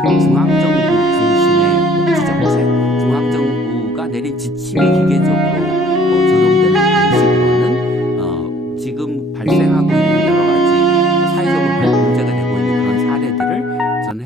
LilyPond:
<<
  \new Staff \with { instrumentName = "Cello" } { \time 6/8 \key ees \minor \tempo 4. = 51 r8 ees'8 f'4. des'8 | b2~ b8 r8 | r8 ees'8 f'8 ges'4 aes'8 | fis'4 r2 |
r8 ees'8 f'4. des'8 | b2~ b8 r8 | }
  \new Staff \with { instrumentName = "FM electric piano" } { \time 6/8 \key ees \minor << { r2. | r2. | r2. | r2. |
r2. | r2 fis''8 bes''8 | } \\ { <ees ges des' f'>2. | <b, b dis' gis'>2. | <ees ges des' f''>2. | <b, b dis' gis'>2. |
<ees ges des' f'>2. | <b, b dis' fis' gis'>2. | } >> }
>>